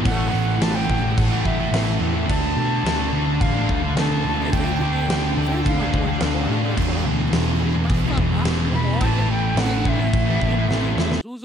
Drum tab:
CC |x---x---x---x---|x---x---x---x---|x---x---x---x---|x---x---x---x---|
SD |----o-------o---|----o-------o---|----o-------o---|----o-------o---|
BD |o-----o-o-o-----|o-------o-o-----|o-------o-o-----|o-------o-o-----|

CC |x---x---x-------|
SD |----o-------o-oo|
BD |o-----o-o-o-----|